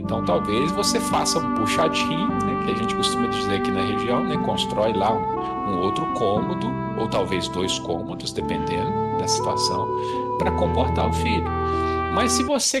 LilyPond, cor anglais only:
\new Staff \with { instrumentName = "Cor anglais" } { \time 4/4 \key g \major \tempo 4 = 59 d'2 g'2 | a'4 fis'4 e'4. r8 | a'4 b'4 a'4 g'4 | }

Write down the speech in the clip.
Então talvez você faça um puxadinho, né, que a gente costuma dizer aqui na região, né, constrói lá um, um outro cômodo, ou talvez dois cômodos, dependendo da situação, para comportar o filho. Mas se você